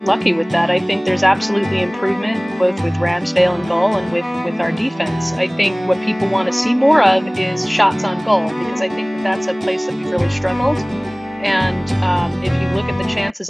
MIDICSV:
0, 0, Header, 1, 4, 480
1, 0, Start_track
1, 0, Tempo, 569801
1, 906, Time_signature, 4, 2, 24, 8
1, 11206, End_track
2, 0, Start_track
2, 0, Title_t, "Steel-string acoustic guitar"
2, 0, Program_c, 0, 25
2, 56, Note_on_c, 0, 66, 51
2, 69, Note_on_c, 0, 62, 48
2, 78, Note_on_c, 0, 57, 38
2, 172, Note_on_c, 0, 54, 48
2, 173, Note_off_c, 0, 57, 0
2, 181, Note_off_c, 0, 66, 0
2, 182, Note_off_c, 0, 62, 0
2, 183, Note_on_c, 0, 57, 55
2, 192, Note_on_c, 0, 62, 54
2, 199, Note_on_c, 0, 66, 57
2, 416, Note_off_c, 0, 54, 0
2, 418, Note_on_c, 0, 50, 69
2, 421, Note_off_c, 0, 57, 0
2, 423, Note_off_c, 0, 62, 0
2, 426, Note_on_c, 0, 54, 64
2, 428, Note_off_c, 0, 66, 0
2, 431, Note_on_c, 0, 57, 71
2, 433, Note_on_c, 0, 62, 81
2, 438, Note_on_c, 0, 66, 79
2, 640, Note_off_c, 0, 54, 0
2, 650, Note_off_c, 0, 57, 0
2, 650, Note_on_c, 0, 54, 60
2, 656, Note_off_c, 0, 62, 0
2, 660, Note_on_c, 0, 57, 52
2, 662, Note_off_c, 0, 50, 0
2, 665, Note_off_c, 0, 66, 0
2, 666, Note_on_c, 0, 62, 54
2, 675, Note_on_c, 0, 66, 59
2, 750, Note_off_c, 0, 66, 0
2, 760, Note_on_c, 0, 66, 45
2, 768, Note_off_c, 0, 62, 0
2, 776, Note_off_c, 0, 57, 0
2, 778, Note_off_c, 0, 54, 0
2, 778, Note_on_c, 0, 62, 41
2, 786, Note_on_c, 0, 57, 33
2, 893, Note_off_c, 0, 66, 0
2, 895, Note_on_c, 0, 43, 62
2, 898, Note_off_c, 0, 62, 0
2, 900, Note_on_c, 0, 50, 70
2, 901, Note_off_c, 0, 57, 0
2, 904, Note_on_c, 0, 55, 61
2, 904, Note_on_c, 0, 59, 75
2, 908, Note_on_c, 0, 62, 69
2, 913, Note_on_c, 0, 67, 65
2, 1126, Note_off_c, 0, 55, 0
2, 1134, Note_off_c, 0, 59, 0
2, 1136, Note_on_c, 0, 55, 47
2, 1140, Note_off_c, 0, 43, 0
2, 1142, Note_off_c, 0, 50, 0
2, 1144, Note_off_c, 0, 62, 0
2, 1144, Note_on_c, 0, 59, 49
2, 1149, Note_off_c, 0, 67, 0
2, 1155, Note_on_c, 0, 62, 51
2, 1159, Note_on_c, 0, 67, 56
2, 1372, Note_off_c, 0, 55, 0
2, 1372, Note_on_c, 0, 43, 59
2, 1375, Note_off_c, 0, 59, 0
2, 1377, Note_off_c, 0, 62, 0
2, 1379, Note_on_c, 0, 50, 59
2, 1380, Note_off_c, 0, 67, 0
2, 1382, Note_on_c, 0, 55, 59
2, 1385, Note_on_c, 0, 59, 61
2, 1387, Note_on_c, 0, 62, 53
2, 1390, Note_on_c, 0, 67, 64
2, 1492, Note_off_c, 0, 67, 0
2, 1498, Note_off_c, 0, 43, 0
2, 1498, Note_off_c, 0, 62, 0
2, 1502, Note_off_c, 0, 50, 0
2, 1502, Note_on_c, 0, 67, 46
2, 1503, Note_off_c, 0, 55, 0
2, 1505, Note_off_c, 0, 59, 0
2, 1509, Note_on_c, 0, 62, 39
2, 1519, Note_on_c, 0, 59, 42
2, 1528, Note_on_c, 0, 55, 40
2, 1725, Note_off_c, 0, 67, 0
2, 1735, Note_on_c, 0, 67, 39
2, 1736, Note_off_c, 0, 62, 0
2, 1742, Note_off_c, 0, 59, 0
2, 1746, Note_on_c, 0, 62, 38
2, 1751, Note_off_c, 0, 55, 0
2, 1752, Note_on_c, 0, 59, 33
2, 1761, Note_on_c, 0, 55, 34
2, 1964, Note_off_c, 0, 67, 0
2, 1971, Note_off_c, 0, 62, 0
2, 1974, Note_on_c, 0, 67, 47
2, 1980, Note_off_c, 0, 59, 0
2, 1981, Note_on_c, 0, 62, 44
2, 1990, Note_off_c, 0, 55, 0
2, 1990, Note_on_c, 0, 59, 45
2, 2000, Note_on_c, 0, 55, 42
2, 2081, Note_off_c, 0, 55, 0
2, 2091, Note_on_c, 0, 55, 52
2, 2094, Note_off_c, 0, 59, 0
2, 2099, Note_off_c, 0, 62, 0
2, 2099, Note_off_c, 0, 67, 0
2, 2104, Note_on_c, 0, 59, 55
2, 2109, Note_on_c, 0, 62, 53
2, 2118, Note_on_c, 0, 67, 59
2, 2337, Note_off_c, 0, 55, 0
2, 2337, Note_on_c, 0, 43, 73
2, 2339, Note_off_c, 0, 59, 0
2, 2340, Note_on_c, 0, 50, 71
2, 2342, Note_off_c, 0, 62, 0
2, 2347, Note_off_c, 0, 67, 0
2, 2347, Note_on_c, 0, 55, 69
2, 2349, Note_on_c, 0, 59, 83
2, 2352, Note_on_c, 0, 62, 78
2, 2358, Note_on_c, 0, 67, 74
2, 2569, Note_off_c, 0, 55, 0
2, 2579, Note_on_c, 0, 55, 57
2, 2580, Note_off_c, 0, 43, 0
2, 2580, Note_off_c, 0, 59, 0
2, 2582, Note_off_c, 0, 50, 0
2, 2588, Note_off_c, 0, 62, 0
2, 2590, Note_on_c, 0, 59, 50
2, 2591, Note_off_c, 0, 67, 0
2, 2601, Note_on_c, 0, 62, 54
2, 2606, Note_on_c, 0, 67, 51
2, 2690, Note_off_c, 0, 67, 0
2, 2699, Note_off_c, 0, 62, 0
2, 2700, Note_on_c, 0, 67, 40
2, 2701, Note_off_c, 0, 55, 0
2, 2707, Note_off_c, 0, 59, 0
2, 2709, Note_on_c, 0, 62, 41
2, 2720, Note_on_c, 0, 59, 39
2, 2727, Note_on_c, 0, 55, 31
2, 2822, Note_off_c, 0, 67, 0
2, 2826, Note_off_c, 0, 62, 0
2, 2828, Note_off_c, 0, 55, 0
2, 2829, Note_off_c, 0, 59, 0
2, 2829, Note_on_c, 0, 40, 61
2, 2830, Note_on_c, 0, 47, 64
2, 2836, Note_on_c, 0, 52, 68
2, 2839, Note_on_c, 0, 55, 80
2, 2840, Note_on_c, 0, 59, 71
2, 2843, Note_on_c, 0, 64, 65
2, 3053, Note_off_c, 0, 52, 0
2, 3063, Note_off_c, 0, 55, 0
2, 3063, Note_on_c, 0, 52, 51
2, 3066, Note_off_c, 0, 40, 0
2, 3067, Note_off_c, 0, 47, 0
2, 3071, Note_off_c, 0, 59, 0
2, 3073, Note_off_c, 0, 64, 0
2, 3073, Note_on_c, 0, 55, 46
2, 3082, Note_on_c, 0, 59, 53
2, 3089, Note_on_c, 0, 64, 55
2, 3296, Note_off_c, 0, 52, 0
2, 3297, Note_on_c, 0, 40, 62
2, 3300, Note_off_c, 0, 55, 0
2, 3304, Note_off_c, 0, 59, 0
2, 3305, Note_on_c, 0, 47, 65
2, 3306, Note_on_c, 0, 52, 52
2, 3308, Note_off_c, 0, 64, 0
2, 3310, Note_on_c, 0, 55, 66
2, 3314, Note_on_c, 0, 59, 58
2, 3318, Note_on_c, 0, 64, 66
2, 3411, Note_off_c, 0, 64, 0
2, 3420, Note_off_c, 0, 40, 0
2, 3422, Note_on_c, 0, 64, 47
2, 3423, Note_off_c, 0, 59, 0
2, 3424, Note_off_c, 0, 47, 0
2, 3425, Note_off_c, 0, 52, 0
2, 3427, Note_off_c, 0, 55, 0
2, 3433, Note_on_c, 0, 59, 44
2, 3441, Note_on_c, 0, 55, 40
2, 3447, Note_on_c, 0, 52, 36
2, 3647, Note_off_c, 0, 64, 0
2, 3657, Note_on_c, 0, 64, 44
2, 3659, Note_off_c, 0, 59, 0
2, 3666, Note_off_c, 0, 55, 0
2, 3669, Note_on_c, 0, 59, 41
2, 3673, Note_off_c, 0, 52, 0
2, 3676, Note_on_c, 0, 55, 39
2, 3683, Note_on_c, 0, 52, 39
2, 3885, Note_off_c, 0, 64, 0
2, 3893, Note_off_c, 0, 59, 0
2, 3895, Note_on_c, 0, 64, 45
2, 3903, Note_off_c, 0, 55, 0
2, 3903, Note_on_c, 0, 59, 49
2, 3913, Note_off_c, 0, 52, 0
2, 3913, Note_on_c, 0, 55, 41
2, 3924, Note_on_c, 0, 52, 41
2, 4005, Note_off_c, 0, 52, 0
2, 4015, Note_on_c, 0, 52, 57
2, 4017, Note_off_c, 0, 55, 0
2, 4019, Note_off_c, 0, 64, 0
2, 4023, Note_off_c, 0, 59, 0
2, 4027, Note_on_c, 0, 55, 47
2, 4034, Note_on_c, 0, 59, 63
2, 4042, Note_on_c, 0, 64, 54
2, 4259, Note_off_c, 0, 52, 0
2, 4261, Note_off_c, 0, 55, 0
2, 4262, Note_on_c, 0, 40, 71
2, 4263, Note_on_c, 0, 47, 70
2, 4264, Note_off_c, 0, 59, 0
2, 4268, Note_off_c, 0, 64, 0
2, 4270, Note_on_c, 0, 52, 79
2, 4271, Note_on_c, 0, 55, 79
2, 4274, Note_on_c, 0, 59, 73
2, 4278, Note_on_c, 0, 64, 78
2, 4488, Note_off_c, 0, 52, 0
2, 4499, Note_off_c, 0, 55, 0
2, 4499, Note_on_c, 0, 52, 54
2, 4502, Note_off_c, 0, 40, 0
2, 4503, Note_off_c, 0, 47, 0
2, 4508, Note_off_c, 0, 59, 0
2, 4510, Note_on_c, 0, 55, 55
2, 4511, Note_off_c, 0, 64, 0
2, 4517, Note_on_c, 0, 59, 54
2, 4523, Note_on_c, 0, 64, 51
2, 4612, Note_off_c, 0, 64, 0
2, 4621, Note_off_c, 0, 52, 0
2, 4622, Note_on_c, 0, 64, 44
2, 4624, Note_off_c, 0, 59, 0
2, 4626, Note_off_c, 0, 55, 0
2, 4634, Note_on_c, 0, 59, 41
2, 4639, Note_on_c, 0, 55, 38
2, 4647, Note_on_c, 0, 52, 37
2, 4743, Note_off_c, 0, 64, 0
2, 4749, Note_off_c, 0, 59, 0
2, 4749, Note_on_c, 0, 47, 68
2, 4751, Note_off_c, 0, 52, 0
2, 4751, Note_off_c, 0, 55, 0
2, 4754, Note_on_c, 0, 54, 68
2, 4761, Note_on_c, 0, 59, 69
2, 4762, Note_on_c, 0, 62, 76
2, 4766, Note_on_c, 0, 66, 77
2, 4974, Note_off_c, 0, 54, 0
2, 4984, Note_on_c, 0, 54, 48
2, 4986, Note_off_c, 0, 47, 0
2, 4986, Note_off_c, 0, 59, 0
2, 4992, Note_off_c, 0, 62, 0
2, 4994, Note_off_c, 0, 66, 0
2, 4996, Note_on_c, 0, 59, 50
2, 5002, Note_on_c, 0, 62, 49
2, 5010, Note_on_c, 0, 66, 57
2, 5214, Note_off_c, 0, 54, 0
2, 5220, Note_off_c, 0, 59, 0
2, 5221, Note_on_c, 0, 47, 67
2, 5225, Note_off_c, 0, 62, 0
2, 5225, Note_off_c, 0, 66, 0
2, 5225, Note_on_c, 0, 54, 59
2, 5230, Note_on_c, 0, 59, 61
2, 5235, Note_on_c, 0, 62, 59
2, 5235, Note_on_c, 0, 66, 63
2, 5328, Note_off_c, 0, 66, 0
2, 5338, Note_on_c, 0, 66, 46
2, 5341, Note_off_c, 0, 62, 0
2, 5342, Note_off_c, 0, 47, 0
2, 5344, Note_off_c, 0, 54, 0
2, 5347, Note_off_c, 0, 59, 0
2, 5351, Note_on_c, 0, 62, 43
2, 5365, Note_on_c, 0, 59, 38
2, 5569, Note_off_c, 0, 66, 0
2, 5579, Note_on_c, 0, 66, 44
2, 5583, Note_off_c, 0, 62, 0
2, 5593, Note_on_c, 0, 62, 41
2, 5594, Note_off_c, 0, 59, 0
2, 5605, Note_on_c, 0, 59, 32
2, 5810, Note_off_c, 0, 66, 0
2, 5820, Note_on_c, 0, 66, 45
2, 5824, Note_off_c, 0, 62, 0
2, 5834, Note_off_c, 0, 59, 0
2, 5834, Note_on_c, 0, 62, 52
2, 5845, Note_on_c, 0, 59, 40
2, 5941, Note_off_c, 0, 66, 0
2, 5943, Note_off_c, 0, 59, 0
2, 5945, Note_on_c, 0, 54, 50
2, 5948, Note_off_c, 0, 62, 0
2, 5954, Note_on_c, 0, 59, 60
2, 5963, Note_on_c, 0, 62, 51
2, 5974, Note_on_c, 0, 66, 60
2, 6184, Note_off_c, 0, 54, 0
2, 6187, Note_on_c, 0, 47, 76
2, 6188, Note_off_c, 0, 59, 0
2, 6193, Note_off_c, 0, 62, 0
2, 6197, Note_on_c, 0, 54, 77
2, 6199, Note_off_c, 0, 66, 0
2, 6200, Note_on_c, 0, 59, 86
2, 6206, Note_on_c, 0, 62, 82
2, 6207, Note_on_c, 0, 66, 78
2, 6417, Note_off_c, 0, 54, 0
2, 6420, Note_on_c, 0, 50, 51
2, 6424, Note_off_c, 0, 62, 0
2, 6425, Note_off_c, 0, 47, 0
2, 6425, Note_off_c, 0, 59, 0
2, 6429, Note_on_c, 0, 57, 60
2, 6434, Note_on_c, 0, 62, 65
2, 6435, Note_off_c, 0, 66, 0
2, 6448, Note_on_c, 0, 66, 54
2, 6530, Note_off_c, 0, 66, 0
2, 6540, Note_on_c, 0, 66, 47
2, 6541, Note_off_c, 0, 50, 0
2, 6543, Note_off_c, 0, 62, 0
2, 6546, Note_off_c, 0, 57, 0
2, 6553, Note_on_c, 0, 62, 40
2, 6565, Note_on_c, 0, 57, 41
2, 6659, Note_off_c, 0, 57, 0
2, 6661, Note_off_c, 0, 62, 0
2, 6661, Note_off_c, 0, 66, 0
2, 6661, Note_on_c, 0, 50, 63
2, 6669, Note_on_c, 0, 57, 68
2, 6671, Note_on_c, 0, 62, 75
2, 6681, Note_on_c, 0, 66, 71
2, 6891, Note_off_c, 0, 50, 0
2, 6896, Note_off_c, 0, 57, 0
2, 6901, Note_on_c, 0, 50, 55
2, 6907, Note_off_c, 0, 62, 0
2, 6907, Note_on_c, 0, 57, 54
2, 6912, Note_off_c, 0, 66, 0
2, 6919, Note_on_c, 0, 62, 54
2, 6924, Note_on_c, 0, 66, 53
2, 7124, Note_off_c, 0, 50, 0
2, 7132, Note_off_c, 0, 57, 0
2, 7134, Note_on_c, 0, 50, 54
2, 7138, Note_off_c, 0, 62, 0
2, 7142, Note_on_c, 0, 57, 58
2, 7143, Note_off_c, 0, 66, 0
2, 7148, Note_on_c, 0, 62, 63
2, 7153, Note_on_c, 0, 66, 68
2, 7246, Note_off_c, 0, 66, 0
2, 7256, Note_on_c, 0, 66, 41
2, 7259, Note_off_c, 0, 50, 0
2, 7262, Note_off_c, 0, 57, 0
2, 7263, Note_off_c, 0, 62, 0
2, 7273, Note_on_c, 0, 62, 42
2, 7280, Note_on_c, 0, 57, 37
2, 7487, Note_off_c, 0, 66, 0
2, 7497, Note_on_c, 0, 66, 40
2, 7500, Note_off_c, 0, 62, 0
2, 7510, Note_on_c, 0, 62, 42
2, 7512, Note_off_c, 0, 57, 0
2, 7525, Note_on_c, 0, 57, 34
2, 7724, Note_off_c, 0, 66, 0
2, 7734, Note_on_c, 0, 66, 48
2, 7739, Note_off_c, 0, 62, 0
2, 7749, Note_on_c, 0, 62, 43
2, 7751, Note_off_c, 0, 57, 0
2, 7761, Note_on_c, 0, 57, 39
2, 7853, Note_off_c, 0, 57, 0
2, 7853, Note_on_c, 0, 50, 57
2, 7859, Note_off_c, 0, 66, 0
2, 7863, Note_on_c, 0, 57, 50
2, 7864, Note_off_c, 0, 62, 0
2, 7874, Note_on_c, 0, 62, 49
2, 7878, Note_on_c, 0, 66, 58
2, 8082, Note_off_c, 0, 50, 0
2, 8090, Note_off_c, 0, 57, 0
2, 8092, Note_on_c, 0, 50, 74
2, 8099, Note_off_c, 0, 62, 0
2, 8101, Note_on_c, 0, 57, 84
2, 8103, Note_off_c, 0, 66, 0
2, 8109, Note_on_c, 0, 62, 81
2, 8113, Note_on_c, 0, 66, 87
2, 8321, Note_off_c, 0, 50, 0
2, 8331, Note_on_c, 0, 50, 54
2, 8334, Note_off_c, 0, 57, 0
2, 8342, Note_off_c, 0, 62, 0
2, 8344, Note_on_c, 0, 57, 56
2, 8348, Note_off_c, 0, 66, 0
2, 8352, Note_on_c, 0, 62, 62
2, 8358, Note_on_c, 0, 66, 57
2, 8441, Note_off_c, 0, 66, 0
2, 8451, Note_on_c, 0, 66, 46
2, 8455, Note_off_c, 0, 62, 0
2, 8457, Note_off_c, 0, 50, 0
2, 8464, Note_off_c, 0, 57, 0
2, 8465, Note_on_c, 0, 62, 42
2, 8476, Note_on_c, 0, 57, 44
2, 8577, Note_off_c, 0, 66, 0
2, 8578, Note_on_c, 0, 43, 71
2, 8580, Note_on_c, 0, 50, 81
2, 8581, Note_off_c, 0, 62, 0
2, 8584, Note_on_c, 0, 55, 66
2, 8585, Note_off_c, 0, 57, 0
2, 8588, Note_on_c, 0, 59, 73
2, 8592, Note_on_c, 0, 62, 66
2, 8597, Note_on_c, 0, 67, 77
2, 8803, Note_off_c, 0, 55, 0
2, 8813, Note_on_c, 0, 55, 51
2, 8814, Note_off_c, 0, 59, 0
2, 8821, Note_off_c, 0, 43, 0
2, 8822, Note_off_c, 0, 50, 0
2, 8822, Note_off_c, 0, 62, 0
2, 8824, Note_on_c, 0, 59, 55
2, 8828, Note_off_c, 0, 67, 0
2, 8832, Note_on_c, 0, 62, 51
2, 8838, Note_on_c, 0, 67, 54
2, 9057, Note_off_c, 0, 55, 0
2, 9057, Note_on_c, 0, 43, 69
2, 9058, Note_off_c, 0, 59, 0
2, 9061, Note_off_c, 0, 62, 0
2, 9063, Note_on_c, 0, 50, 54
2, 9064, Note_off_c, 0, 67, 0
2, 9067, Note_on_c, 0, 55, 67
2, 9068, Note_on_c, 0, 59, 64
2, 9072, Note_on_c, 0, 62, 68
2, 9074, Note_on_c, 0, 67, 67
2, 9164, Note_off_c, 0, 67, 0
2, 9174, Note_on_c, 0, 67, 47
2, 9175, Note_off_c, 0, 62, 0
2, 9180, Note_off_c, 0, 43, 0
2, 9182, Note_off_c, 0, 59, 0
2, 9183, Note_off_c, 0, 50, 0
2, 9185, Note_off_c, 0, 55, 0
2, 9185, Note_on_c, 0, 62, 42
2, 9193, Note_on_c, 0, 59, 43
2, 9202, Note_on_c, 0, 55, 37
2, 9283, Note_off_c, 0, 55, 0
2, 9293, Note_on_c, 0, 55, 53
2, 9294, Note_off_c, 0, 59, 0
2, 9299, Note_off_c, 0, 67, 0
2, 9302, Note_off_c, 0, 62, 0
2, 9304, Note_on_c, 0, 59, 51
2, 9312, Note_on_c, 0, 62, 52
2, 9320, Note_on_c, 0, 67, 50
2, 9638, Note_off_c, 0, 67, 0
2, 9648, Note_on_c, 0, 67, 49
2, 9649, Note_off_c, 0, 62, 0
2, 9659, Note_off_c, 0, 55, 0
2, 9659, Note_off_c, 0, 59, 0
2, 9659, Note_on_c, 0, 62, 51
2, 9669, Note_on_c, 0, 59, 42
2, 9676, Note_on_c, 0, 55, 40
2, 9763, Note_off_c, 0, 55, 0
2, 9773, Note_on_c, 0, 55, 49
2, 9776, Note_off_c, 0, 67, 0
2, 9777, Note_off_c, 0, 59, 0
2, 9782, Note_off_c, 0, 62, 0
2, 9787, Note_on_c, 0, 59, 58
2, 9792, Note_on_c, 0, 62, 58
2, 9800, Note_on_c, 0, 67, 55
2, 10009, Note_off_c, 0, 55, 0
2, 10012, Note_on_c, 0, 43, 78
2, 10014, Note_off_c, 0, 59, 0
2, 10016, Note_on_c, 0, 50, 96
2, 10017, Note_off_c, 0, 62, 0
2, 10019, Note_off_c, 0, 67, 0
2, 10019, Note_on_c, 0, 55, 86
2, 10024, Note_on_c, 0, 59, 101
2, 10027, Note_on_c, 0, 62, 94
2, 10029, Note_on_c, 0, 67, 97
2, 10237, Note_off_c, 0, 55, 0
2, 10247, Note_off_c, 0, 59, 0
2, 10247, Note_on_c, 0, 55, 63
2, 10253, Note_off_c, 0, 62, 0
2, 10257, Note_on_c, 0, 59, 64
2, 10258, Note_off_c, 0, 43, 0
2, 10260, Note_off_c, 0, 50, 0
2, 10263, Note_on_c, 0, 62, 66
2, 10264, Note_off_c, 0, 67, 0
2, 10274, Note_on_c, 0, 67, 69
2, 10361, Note_off_c, 0, 67, 0
2, 10371, Note_off_c, 0, 62, 0
2, 10371, Note_on_c, 0, 67, 48
2, 10376, Note_off_c, 0, 55, 0
2, 10377, Note_off_c, 0, 59, 0
2, 10382, Note_on_c, 0, 62, 39
2, 10387, Note_on_c, 0, 59, 42
2, 10393, Note_on_c, 0, 55, 39
2, 10487, Note_off_c, 0, 55, 0
2, 10487, Note_on_c, 0, 40, 72
2, 10490, Note_on_c, 0, 47, 73
2, 10493, Note_off_c, 0, 59, 0
2, 10494, Note_on_c, 0, 52, 75
2, 10497, Note_on_c, 0, 55, 75
2, 10498, Note_off_c, 0, 67, 0
2, 10499, Note_off_c, 0, 62, 0
2, 10503, Note_on_c, 0, 59, 71
2, 10503, Note_on_c, 0, 64, 72
2, 10721, Note_off_c, 0, 52, 0
2, 10728, Note_off_c, 0, 55, 0
2, 10731, Note_on_c, 0, 52, 52
2, 10736, Note_off_c, 0, 40, 0
2, 10737, Note_off_c, 0, 59, 0
2, 10738, Note_off_c, 0, 47, 0
2, 10738, Note_on_c, 0, 55, 57
2, 10744, Note_off_c, 0, 64, 0
2, 10747, Note_on_c, 0, 59, 51
2, 10755, Note_on_c, 0, 64, 61
2, 10970, Note_on_c, 0, 40, 64
2, 10971, Note_off_c, 0, 52, 0
2, 10971, Note_off_c, 0, 55, 0
2, 10976, Note_on_c, 0, 47, 63
2, 10977, Note_off_c, 0, 59, 0
2, 10980, Note_off_c, 0, 64, 0
2, 10981, Note_on_c, 0, 52, 66
2, 10982, Note_on_c, 0, 55, 66
2, 10987, Note_on_c, 0, 59, 63
2, 10990, Note_on_c, 0, 64, 75
2, 11086, Note_off_c, 0, 64, 0
2, 11095, Note_off_c, 0, 59, 0
2, 11096, Note_on_c, 0, 64, 49
2, 11098, Note_off_c, 0, 40, 0
2, 11101, Note_off_c, 0, 47, 0
2, 11103, Note_off_c, 0, 52, 0
2, 11103, Note_off_c, 0, 55, 0
2, 11105, Note_on_c, 0, 59, 45
2, 11114, Note_on_c, 0, 55, 43
2, 11118, Note_on_c, 0, 52, 40
2, 11206, Note_off_c, 0, 52, 0
2, 11206, Note_off_c, 0, 55, 0
2, 11206, Note_off_c, 0, 59, 0
2, 11206, Note_off_c, 0, 64, 0
2, 11206, End_track
3, 0, Start_track
3, 0, Title_t, "Cello"
3, 0, Program_c, 1, 42
3, 0, Note_on_c, 1, 57, 68
3, 665, Note_off_c, 1, 57, 0
3, 904, Note_on_c, 1, 55, 77
3, 1012, Note_off_c, 1, 55, 0
3, 1143, Note_on_c, 1, 57, 100
3, 1632, Note_on_c, 1, 59, 91
3, 1645, Note_off_c, 1, 57, 0
3, 1870, Note_on_c, 1, 57, 89
3, 1882, Note_off_c, 1, 59, 0
3, 2227, Note_off_c, 1, 57, 0
3, 2232, Note_on_c, 1, 55, 86
3, 2349, Note_on_c, 1, 52, 80
3, 2361, Note_off_c, 1, 55, 0
3, 2706, Note_off_c, 1, 52, 0
3, 2821, Note_on_c, 1, 55, 79
3, 3071, Note_on_c, 1, 57, 92
3, 3084, Note_off_c, 1, 55, 0
3, 3541, Note_off_c, 1, 57, 0
3, 3546, Note_on_c, 1, 59, 102
3, 3768, Note_off_c, 1, 59, 0
3, 3783, Note_on_c, 1, 57, 81
3, 4117, Note_off_c, 1, 57, 0
3, 4147, Note_on_c, 1, 55, 83
3, 4273, Note_on_c, 1, 52, 77
3, 4285, Note_off_c, 1, 55, 0
3, 4628, Note_off_c, 1, 52, 0
3, 4747, Note_on_c, 1, 54, 78
3, 4990, Note_on_c, 1, 57, 89
3, 5002, Note_off_c, 1, 54, 0
3, 5471, Note_on_c, 1, 59, 93
3, 5484, Note_off_c, 1, 57, 0
3, 5707, Note_off_c, 1, 59, 0
3, 5711, Note_on_c, 1, 57, 86
3, 6077, Note_on_c, 1, 55, 77
3, 6089, Note_off_c, 1, 57, 0
3, 6190, Note_off_c, 1, 55, 0
3, 6196, Note_on_c, 1, 52, 69
3, 6524, Note_off_c, 1, 52, 0
3, 6680, Note_on_c, 1, 54, 75
3, 6895, Note_off_c, 1, 54, 0
3, 6927, Note_on_c, 1, 57, 82
3, 7163, Note_on_c, 1, 59, 90
3, 7176, Note_off_c, 1, 57, 0
3, 7403, Note_on_c, 1, 57, 90
3, 7415, Note_off_c, 1, 59, 0
3, 8353, Note_off_c, 1, 57, 0
3, 8604, Note_on_c, 1, 61, 83
3, 8708, Note_off_c, 1, 61, 0
3, 8838, Note_on_c, 1, 59, 92
3, 9077, Note_on_c, 1, 57, 81
3, 9090, Note_off_c, 1, 59, 0
3, 9431, Note_off_c, 1, 57, 0
3, 9434, Note_on_c, 1, 57, 75
3, 10236, Note_off_c, 1, 57, 0
3, 10511, Note_on_c, 1, 61, 88
3, 10744, Note_on_c, 1, 59, 99
3, 10756, Note_off_c, 1, 61, 0
3, 10980, Note_on_c, 1, 57, 106
3, 10992, Note_off_c, 1, 59, 0
3, 11206, Note_off_c, 1, 57, 0
3, 11206, End_track
4, 0, Start_track
4, 0, Title_t, "Double bass"
4, 0, Program_c, 2, 43
4, 8573, Note_on_c, 2, 31, 91
4, 8873, Note_off_c, 2, 31, 0
4, 8939, Note_on_c, 2, 31, 73
4, 9748, Note_off_c, 2, 31, 0
4, 9779, Note_on_c, 2, 30, 87
4, 9978, Note_off_c, 2, 30, 0
4, 10022, Note_on_c, 2, 31, 81
4, 10220, Note_off_c, 2, 31, 0
4, 10265, Note_on_c, 2, 30, 77
4, 10462, Note_off_c, 2, 30, 0
4, 10505, Note_on_c, 2, 28, 107
4, 10800, Note_off_c, 2, 28, 0
4, 10864, Note_on_c, 2, 30, 75
4, 11061, Note_off_c, 2, 30, 0
4, 11206, End_track
0, 0, End_of_file